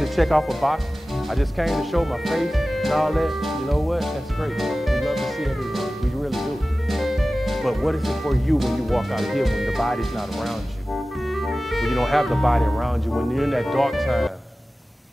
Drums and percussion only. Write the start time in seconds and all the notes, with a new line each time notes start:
0.05 snare
0.19 kick, snare
0.49 snare
0.78 kick, snare
0.93 snare
1.07 snare
1.22 snare
1.37 kick
1.66 snare
1.96 kick
2.25 snare
2.54 kick
2.83 snare
3.13 kick
3.28 snare
3.42 snare
3.56 snare
3.71 kick
4.00 snare
4.29 kick
4.58 snare
4.87 kick
5.16 snare
5.45 kick
5.60 snare
5.74 snare
6.03 kick
6.32 snare
6.60 kick
6.89 snare
7.18 kick
7.46 snare
7.75 kick
8.03 snare
8.32 kick
8.60 snare
8.88 kick
9.03 snare
9.17 snare
9.45 kick, snare
9.74 snare
10.02 kick, snare
10.17 snare
10.30 snare
10.45 snare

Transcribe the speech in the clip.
to check off a box, I just came to show my face and all that, you know what? That's great. We love to see everyone. We really do. But what is it for you when you walk out of here when the body's not around you? When you don't have the body around you, when you're in that dark time,